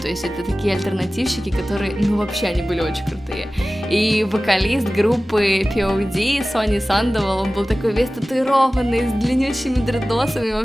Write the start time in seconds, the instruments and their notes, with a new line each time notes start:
Already playing: fingered electric bass C2, tine electric piano A#3 D4 D#4 G4, electric slide guitar C5
0.11 electric slide guitar A#4
0.23 clean electric guitar D#3 A#3 D4 G4, electric slide guitar A#4, closed hi-hat
0.48 fingered electric bass G1, tine electric piano B3 D4 F4 G4, electric slide guitar G4, kick, closed hi-hat
0.75 fingered electric bass G2, clean electric guitar F3 B3 D4 G4, electric slide guitar G4, closed hi-hat
1.00 fingered electric bass F2, snare, closed hi-hat
1.26 fingered electric bass D2, clean electric guitar F3 B3 D4 G4, closed hi-hat
1.51 fingered electric bass C2, tine electric piano A#3 D4 D#4 G4, electric slide guitar A#4, kick, crash
1.69 electric slide guitar G4
1.77 clean electric guitar D#3 A#3 D4 G4, ride
1.96 electric slide guitar A#4
2.02 snare, ride
2.21 electric slide guitar C5
2.28 clean electric guitar D#3 A#3 D4 G4, ride
2.33 electric slide guitar D#5
2.55 fingered electric bass C2, kick, ride
2.59 electric slide guitar F5
2.80 fingered electric bass C2, clean electric guitar D#3 A#3 D4 G4, electric slide guitar G5, ride
3.07 snare, ride
3.32 clean electric guitar D#3 A#3 D4 G4, ride
3.56 fingered electric bass F2, tine electric piano G#3 C4 D#4 G4, kick, ride
3.61 electric slide guitar D#5
3.83 clean electric guitar D#3 G#3 C4 G4, ride
4.10 electric slide guitar C5, snare, ride
4.35 clean electric guitar D#3 G#3 C4 G4, electric slide guitar C5, ride
4.61 fingered electric bass F2, electric slide guitar A#4, kick, ride
4.86 clean electric guitar D#3 G#3 C4 G4, ride
4.90 electric slide guitar C5
5.12 snare, ride
5.37 clean electric guitar D#3 G#3 C4 G4, ride
5.63 fingered electric bass C2, tine electric piano A#3 D4 D#4 G4, electric slide guitar F5, kick, ride
5.89 clean electric guitar D#3 A#3 D4 G4, ride
6.14 snare, ride
6.40 clean electric guitar D#3 A#3 D4 G4, ride
6.45 electric slide guitar D#5
6.67 fingered electric bass C2, electric slide guitar C5, kick, ride
6.92 fingered electric bass C2, clean electric guitar D#3 A#3 D4 G4, ride
6.97 electric slide guitar A#4
7.18 snare, ride
7.23 electric slide guitar C5
7.45 clean electric guitar D#3 A#3 D4 G4, ride
7.70 fingered electric bass C3, tine electric piano A#3 D4 D#4 G4, kick, ride
7.96 clean electric guitar D#3 A#3 D4 G4, kick, ride
8.22 snare, ride
8.47 clean electric guitar D#3 A#3 D4 G4, ride
8.73 fingered electric bass C2, electric slide guitar F5, kick, ride
8.91 electric slide guitar G5
8.98 clean electric guitar D#3 A#3 D4 G4, ride
9.24 tine electric piano A#3 D4 D#4 G4, snare, ride
9.50 clean electric guitar D#3 A#3 D4 G4, ride
9.75 fingered electric bass G#1, tine electric piano A#3 C4 D#4 G4, kick, ride
9.94 electric slide guitar F5
10.02 clean electric guitar D#3 G#3 C4 G4, ride
10.21 electric slide guitar D#5
10.27 snare, ride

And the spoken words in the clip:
То есть это такие альтернативщики, которые, ну, вообще они были очень крутые. И вокалист группы POD, Сони Сандовал, он был такой весь татуированные, с длиннющими дредосами, в